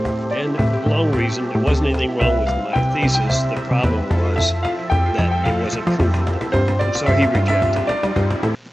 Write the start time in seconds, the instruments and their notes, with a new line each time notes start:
Already playing: analog synth bass A2, supersaw synth A3 C4 G4, synth keys C4 G4 A4, grand piano C5
0.05 synth arpeggio sound E4, cajon bass, cajon slap
0.31 synth arpeggio sound G4, grand piano D5
0.46 synth arpeggio sound E4
0.58 analog synth bass A2, synth arpeggio sound G3, synth keys C4 G4 B4, grand piano E5, cajon bass, cajon slap
0.73 synth arpeggio sound G4
0.86 analog synth bass A2, synth arpeggio sound E4
1.00 synth arpeggio sound G3
1.13 synth keys C4 G4 A4, synth arpeggio sound G4, cajon bass, cajon slap
1.27 synth arpeggio sound E4
1.40 synth arpeggio sound G3
1.55 analog synth bass A2, synth arpeggio sound G4
1.67 analog synth bass D2, synth keys C4 G4 A4, cajon bass, cajon slap
1.82 synth arpeggio sound G3
1.94 cajon slap
2.09 synth arpeggio sound E4
2.20 analog synth bass C2, supersaw synth C3 G3 C4 E5, synth keys C4 E4 B4, synth arpeggio sound G4, grand piano E5, cajon bass, cajon slap, riser
2.36 synth arpeggio sound E4, cajon slap
2.46 synth arpeggio sound G3, grand piano F5, cajon slap
2.63 cajon slap
2.73 analog synth bass C2, synth keys C4 E4 B4, synth arpeggio sound E4, grand piano G5, cajon bass, cajon slap
2.90 synth arpeggio sound G3
3.02 analog synth bass C2, synth arpeggio sound G4, cajon slap
3.15 synth arpeggio sound E4, grand piano G5, cajon slap
3.27 synth arpeggio sound G3, synth keys C4 E4 C5, grand piano E5, cajon bass, cajon slap
3.44 cajon slap
3.57 cajon slap
3.71 analog synth bass C3, synth arpeggio sound G3, cajon slap
3.83 analog synth bass E2, synth keys C4 E4 B4, synth arpeggio sound G4, cajon bass, cajon slap
3.98 cajon slap
4.10 analog synth bass F2, supersaw synth F3 C4 A4, synth arpeggio sound F3, synth keys E4 F4 A4, cajon slap
4.25 synth arpeggio sound F4, cajon slap
4.36 synth arpeggio sound E4, grand piano E5, cajon bass, cajon slap
4.52 cajon slap
4.63 synth arpeggio sound F4, grand piano F5, cajon slap
4.79 synth arpeggio sound E4, cajon slap
4.90 analog synth bass F2, synth arpeggio sound F3, synth keys E4 F4 G4, grand piano G5, cajon bass, cajon slap
5.06 synth arpeggio sound F4
5.18 analog synth bass F2, synth arpeggio sound E4, cajon slap
5.31 synth arpeggio sound F3, grand piano G5, cajon slap
5.44 synth keys E4 F4 A4, synth arpeggio sound F4, grand piano F5, cajon bass, cajon slap
5.60 synth arpeggio sound E4
5.73 synth arpeggio sound F3, cajon slap
5.87 analog synth bass F3, synth arpeggio sound F4, cajon slap
5.99 analog synth bass F2, synth keys E4 F4 G4, cajon bass, cajon slap
6.14 synth arpeggio sound F3, cajon slap
6.27 cajon slap
6.41 synth arpeggio sound E4, cajon slap
6.52 analog synth bass G2, supersaw synth G3 F4, synth keys C4 F4 G4, synth arpeggio sound F4, grand piano C5, cajon bass, cajon slap
6.68 synth arpeggio sound D4, cajon slap
6.79 synth arpeggio sound F3, grand piano D5, cajon slap
6.95 cajon slap
7.06 analog synth bass G2, synth keys C4 F4 A4, synth arpeggio sound D4, grand piano E5, cajon bass, cajon slap
7.22 synth arpeggio sound F3, cajon slap
7.34 analog synth bass G2, synth arpeggio sound F4, cajon slap
7.48 synth arpeggio sound D4, grand piano E5, cajon slap
7.61 synth arpeggio sound F3, synth keys C4 F4 G4, cajon bass, cajon slap
7.76 cajon slap
7.87 grand piano D5, cajon slap
8.03 synth arpeggio sound F3, analog synth bass G3, cajon slap
8.16 analog synth bass G2, synth keys C4 F4 G4, synth arpeggio sound F4, cajon bass, cajon slap
8.30 cajon slap
8.43 analog synth bass A2, synth arpeggio sound E3, supersaw synth A3 C4 G4, synth keys C4 G4 A4, cajon slap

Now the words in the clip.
And long reason, it wasn't anything wrong with my thesis. The problem was that it wasn't provable. And so he rejected it.